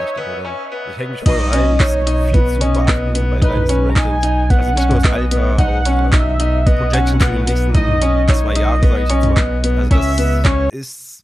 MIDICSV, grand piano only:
0, 0, Header, 1, 2, 480
1, 0, Start_track
1, 0, Key_signature, 5, "major"
1, 0, Tempo, 540541
1, 1119, Time_signature, 4, 2, 24, 8
1, 9501, End_track
2, 0, Start_track
2, 0, Title_t, "Grand piano"
2, 0, Program_c, 0, 0
2, 154, Note_on_c, 0, 59, 94
2, 312, Note_off_c, 0, 59, 0
2, 396, Note_on_c, 0, 61, 80
2, 553, Note_off_c, 0, 61, 0
2, 637, Note_on_c, 0, 59, 87
2, 794, Note_off_c, 0, 59, 0
2, 877, Note_on_c, 0, 59, 74
2, 1034, Note_off_c, 0, 59, 0
2, 1117, Note_on_c, 0, 63, 88
2, 1274, Note_off_c, 0, 63, 0
2, 1356, Note_on_c, 0, 61, 79
2, 1514, Note_off_c, 0, 61, 0
2, 1593, Note_on_c, 0, 63, 86
2, 1751, Note_off_c, 0, 63, 0
2, 1834, Note_on_c, 0, 63, 81
2, 1992, Note_off_c, 0, 63, 0
2, 2072, Note_on_c, 0, 59, 84
2, 2231, Note_off_c, 0, 59, 0
2, 2314, Note_on_c, 0, 61, 78
2, 2472, Note_off_c, 0, 61, 0
2, 2555, Note_on_c, 0, 59, 77
2, 2713, Note_off_c, 0, 59, 0
2, 2796, Note_on_c, 0, 59, 75
2, 2953, Note_off_c, 0, 59, 0
2, 3033, Note_on_c, 0, 63, 88
2, 3191, Note_off_c, 0, 63, 0
2, 3276, Note_on_c, 0, 61, 75
2, 3433, Note_off_c, 0, 61, 0
2, 3517, Note_on_c, 0, 63, 84
2, 3674, Note_off_c, 0, 63, 0
2, 3755, Note_on_c, 0, 63, 77
2, 3913, Note_off_c, 0, 63, 0
2, 3996, Note_on_c, 0, 59, 81
2, 4153, Note_off_c, 0, 59, 0
2, 4236, Note_on_c, 0, 61, 85
2, 4393, Note_off_c, 0, 61, 0
2, 4476, Note_on_c, 0, 59, 81
2, 4634, Note_off_c, 0, 59, 0
2, 4717, Note_on_c, 0, 59, 72
2, 4874, Note_off_c, 0, 59, 0
2, 4960, Note_on_c, 0, 63, 89
2, 5116, Note_off_c, 0, 63, 0
2, 5202, Note_on_c, 0, 61, 75
2, 5357, Note_off_c, 0, 61, 0
2, 5440, Note_on_c, 0, 63, 88
2, 5596, Note_off_c, 0, 63, 0
2, 5680, Note_on_c, 0, 63, 80
2, 5836, Note_off_c, 0, 63, 0
2, 5917, Note_on_c, 0, 59, 90
2, 6074, Note_off_c, 0, 59, 0
2, 6157, Note_on_c, 0, 61, 81
2, 6314, Note_off_c, 0, 61, 0
2, 6398, Note_on_c, 0, 59, 83
2, 6555, Note_off_c, 0, 59, 0
2, 6639, Note_on_c, 0, 59, 76
2, 6795, Note_off_c, 0, 59, 0
2, 6879, Note_on_c, 0, 63, 89
2, 7036, Note_off_c, 0, 63, 0
2, 7119, Note_on_c, 0, 61, 80
2, 7275, Note_off_c, 0, 61, 0
2, 7359, Note_on_c, 0, 63, 86
2, 7515, Note_off_c, 0, 63, 0
2, 7599, Note_on_c, 0, 63, 80
2, 7756, Note_off_c, 0, 63, 0
2, 7837, Note_on_c, 0, 59, 87
2, 7994, Note_off_c, 0, 59, 0
2, 8078, Note_on_c, 0, 61, 82
2, 8235, Note_off_c, 0, 61, 0
2, 8320, Note_on_c, 0, 59, 75
2, 8476, Note_off_c, 0, 59, 0
2, 8558, Note_on_c, 0, 59, 72
2, 8714, Note_off_c, 0, 59, 0
2, 8800, Note_on_c, 0, 61, 89
2, 8956, Note_off_c, 0, 61, 0
2, 9040, Note_on_c, 0, 59, 76
2, 9196, Note_off_c, 0, 59, 0
2, 9279, Note_on_c, 0, 61, 83
2, 9435, Note_off_c, 0, 61, 0
2, 9501, End_track
0, 0, End_of_file